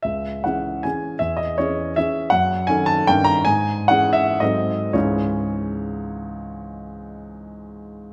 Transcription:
0.02 C#2 E5
0.44 E3 C#4 G#4 F#5
0.83 E3 C#4 G#4 G#5
1.19 E2 E5
1.37 D#5
1.58 E3 C#4 G#4 C#5
1.96 E3 C#4 G#4 E5
2.30 F#2 F#5
2.67 D#3 C#4 A4 G#5
2.86 A5
3.07 G2 D#3 C#4 A#4 G5
3.24 A#5
3.45 G#2 G#5
3.88 E3 C#4 G#4 F#5
4.13 E5
4.40 G#2 F#3 C4 A4 D#5
4.93 C#2 G#2 E3 G#3 C#4 E4 C#5

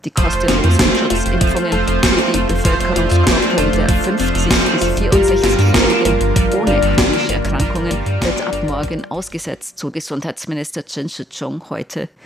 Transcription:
0.17 F1 F3 A3 C4 F4 C5, kick, closed hi-hat
0.33 F1, closed hi-hat
0.48 F1 F3 C4, snare, closed hi-hat
0.64 F2 F3, closed hi-hat
0.79 F1 F3, kick, snare, closed hi-hat
0.95 C4, closed hi-hat
1.10 F1 A3 F4 C5, closed hi-hat
1.26 F1, closed hi-hat
1.41 F1 F3, kick, closed hi-hat
1.57 closed hi-hat
1.72 F1 F3 A3 F4 A4 C5, closed hi-hat
1.88 F1 F3, closed hi-hat
2.03 F1 F3, kick, snare, closed hi-hat
2.19 C4, closed hi-hat
2.34 F1 A3 C4, closed hi-hat
2.49 F1, closed hi-hat
2.65 F1 F3 A3 D4 F4 C5, kick, closed hi-hat
2.80 F1, closed hi-hat
2.96 F1 F3 F4, closed hi-hat
3.11 F2 F3, closed hi-hat
3.27 F1 F3, kick, snare, closed hi-hat
3.42 C4, closed hi-hat
3.57 F1 A3 F4 A4 C5, closed hi-hat
3.73 F1, closed hi-hat
3.88 F1 F3, kick, closed hi-hat
4.04 closed hi-hat
4.19 F1 F3 A3 C4 F4 C5, closed hi-hat
4.35 F1 F3, closed hi-hat
4.50 F1 F3, kick, snare, closed hi-hat
4.66 C4, closed hi-hat
4.81 F1 A3 F4, closed hi-hat
4.97 F1, closed hi-hat
5.12 G1 D3 F3 G3 A#3 F4 G4 A#4, kick, closed hi-hat
5.28 G1, closed hi-hat
5.43 G1 G3 F4, snare, closed hi-hat
5.59 G2 G3, closed hi-hat
5.74 G1 F3 A#4, kick, snare, closed hi-hat
5.90 D4, closed hi-hat
6.05 G1 G3 A#3 F4 A#4, closed hi-hat
6.21 G1, closed hi-hat
6.36 G1 F3 G3, kick, closed hi-hat
6.52 closed hi-hat
6.66 G1 G3 D4 F4 A#4 D5, closed hi-hat
6.82 G1 G3, closed hi-hat
6.98 G1 F3, kick, snare, closed hi-hat
7.13 D4, closed hi-hat
7.29 G1 A#3 F4, closed hi-hat
7.44 G1, closed hi-hat
7.59 G1 F3 G3 F4 G4 A#4 D5, kick, closed hi-hat
7.75 G1, closed hi-hat
7.91 G1 G3 A#3, closed hi-hat
8.06 G2 G3, closed hi-hat
8.21 G1 F3, kick, snare, closed hi-hat
8.37 D4, closed hi-hat
8.52 G1 G3 A#3 D4 F4 A#4, closed hi-hat
8.68 G1, closed hi-hat
8.83 G1 F3 G3, kick, closed hi-hat
8.99 closed hi-hat
9.14 G1 G3 F4 A#4, closed hi-hat
9.30 G1 G3, closed hi-hat
9.45 G1 G3 F4 A#4 D5, kick, snare, closed hi-hat
9.61 D4, closed hi-hat
9.76 G1 A#3 F4, closed hi-hat
9.92 G1, closed hi-hat

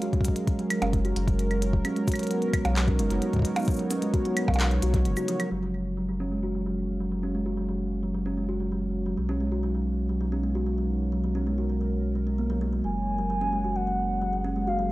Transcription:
Already playing: G#3 F#4 A#4 C#5 F5
0.02 F#4, closed hi-hat
0.13 F#3, kick, closed hi-hat
0.21 F#3, kick, closed hi-hat, shaker
0.28 kick
0.36 closed hi-hat
0.47 kick, closed hi-hat
0.59 F#3, closed hi-hat
0.70 F#3, closed hi-hat, claves
0.82 F#1 C#4, closed hi-hat, percussion blips
0.93 G#3, kick, closed hi-hat
1.05 F#4, closed hi-hat
1.16 F#1 F#3, closed hi-hat
1.28 F#3, kick, closed hi-hat
1.39 closed hi-hat
1.51 closed hi-hat, claves
1.62 F#3, closed hi-hat
1.73 F#3, kick
1.85 B3 C#4, closed hi-hat, claves
1.96 G#3, closed hi-hat
2.08 F#4, kick, closed hi-hat, shaker
2.12 closed hi-hat, claves
2.16 F#3, closed hi-hat
2.19 closed hi-hat
2.23 D#4, closed hi-hat
2.27 F#3, closed hi-hat
2.31 closed hi-hat
2.42 closed hi-hat
2.53 kick, closed hi-hat, claves
2.65 B1 F#3, closed hi-hat, percussion blips
2.76 F#3, clap, closed hi-hat
2.88 C#4, kick, closed hi-hat
2.99 F#1 G#3, closed hi-hat
3.10 F#1 F#4, closed hi-hat
3.22 F#3, closed hi-hat
3.33 F#3, kick, closed hi-hat
3.36 kick
3.39 kick
3.42 kick, closed hi-hat
3.56 closed hi-hat, percussion blips, shaker
3.59 shaker
3.62 shaker
3.65 F#3, closed hi-hat, shaker
3.68 kick, shaker
3.71 shaker
3.74 shaker
3.76 F#3, closed hi-hat, shaker
3.91 C#4, closed hi-hat, shaker
4.02 G#3, closed hi-hat
4.14 F#4, kick, closed hi-hat
4.25 F#3, closed hi-hat
4.37 F#3, closed hi-hat, claves
4.48 B1, kick, percussion blips
4.54 closed hi-hat, percussion blips
4.60 clap, closed hi-hat, percussion blips
4.71 F#3, closed hi-hat
4.82 B1 F#4, closed hi-hat
4.94 F#3, kick, closed hi-hat
5.05 F#1 C#3, closed hi-hat
5.17 F#4, closed hi-hat, claves, shaker
5.28 F3, closed hi-hat
5.40 F#3, closed hi-hat, claves
5.51 F#1 F#3 A#3
5.60 F#3 F5
5.97 F#3
6.09 F#3
6.20 C#4
6.30 G#3 G#4
6.43 F#4
6.55 F#3
6.66 F#3
7.00 F#3
7.12 F#3
7.23 C#4
7.35 G#3
7.46 F#4
7.57 F#3
7.69 F#3
8.03 F#3
8.14 F#3
8.26 C#4
8.37 G#3
8.49 F#4
8.60 F#3
8.72 F#3
9.06 F#3
9.18 B1 F#3 B3
9.23 D#4
9.29 C#4
9.40 G#3
9.52 F#4
9.63 F#3
9.75 F#3
10.09 F#3
10.21 F#3
10.32 C#4
10.43 G#3
10.50 A#4
10.55 F#4
10.66 F#3
10.78 F#3
11.12 F#3
11.24 F#3
11.35 C#4
11.47 G#3
11.58 F#4
11.70 F#3
11.81 F#3
12.15 F#3
12.27 G#3
12.38 A#3
12.50 F#3
12.61 G#3
12.73 F#3
12.84 F#1 F#3 A#3 G#5
12.92 F#5
13.18 F#3
13.30 F#3
13.41 C#4
13.53 G#3
13.64 F#4
13.76 F#3 F#5
13.87 F#3 G#4
14.22 F#3
14.33 F#3
14.45 C#4
14.56 G#3
14.67 F#4 F5
14.79 F#3

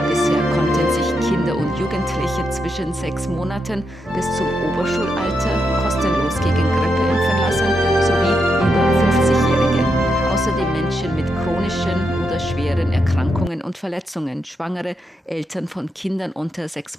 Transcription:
Already playing: D2 D3 A#3 F4 D5
0.00 D4 D5 D6
0.39 C4 C5 C6
1.17 A#3 A#4 A#5
1.58 C2 C3 G3 C4 F4 G4 C5 C6
2.84 C2 C3 G3 E4 C5
4.05 F1 F2 A3 D4 F4 A4 C5 A5
4.82 F4 F5 F6
5.01 D4 D5 D6
5.19 C2 C3 A#3 E4 G4 C5 E5 E6
5.98 D4 D5 D6
6.36 F1 F2 A3 C4 A4 C5 C6
7.11 A4 A5 A6
7.48 F1 F2 A#3 G4 D5 G5 G6
8.23 F4 F5 F6
8.60 E1 E2 G3 A#3 C4 G4 C5 G5
9.37 D4 D5 D6
9.76 C2 C3 G3 C4 E4 C5 C6
10.60 G3 G4 G5
11.04 F1 F2 F3 A3 F4 C5 F5
11.13 F2
11.22 F2
11.31 F2
11.40 F2
11.47 F2
11.57 F2
11.65 F2
11.73 F2
11.82 F2
11.90 F2
11.98 F2
12.07 F2
12.16 F2
12.25 F2
12.34 F1 F2
12.41 F2
12.49 F2
12.59 F2
12.68 F2
12.76 F2
12.85 F2
12.94 F2
13.02 F2
13.10 F2
13.20 F2
13.27 F2
13.36 F2
13.44 F2

